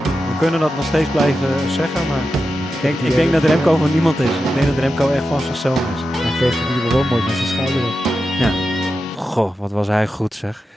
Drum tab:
HH |x-x-x-x-x-x-|x-x-x-x-x---|x-x-x-x-x-x-|x-x-x-x-x-x-|
SD |------o-----|------o---oo|------o-----|------o-----|
BD |o-----------|o-----------|o-----------|o-------o---|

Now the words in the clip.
we kunnen dat nog steeds blijven zeggen, maar Ik, denk, ik denk dat Remco eh, van niemand is. Ik nee. denk dat Remco echt van zichzelf is. hij veegt het in ieder geval wel mooi van zijn schouder af. Ja. Goh, wat was hij goed zeg.